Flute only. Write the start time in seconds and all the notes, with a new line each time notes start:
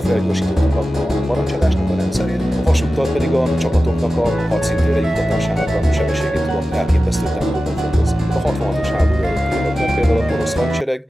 4.26 B4
4.50 C#5
5.03 E5
5.55 F#5
5.68 E5
5.83 E5
6.09 C#5
8.71 D#5
9.24 F5
9.76 G5
10.04 F5
10.19 D#5
10.29 C#5
10.57 E5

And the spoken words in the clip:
felgyorsítottuk a, a parancsadásnak a rendszerét, a vasúttal pedig a csapatoknak a hadszintére jutatásának a sebességét tudom elképesztő tempóban fokozni. Tehát a 66-os háború előtti években például a porosz hadsereg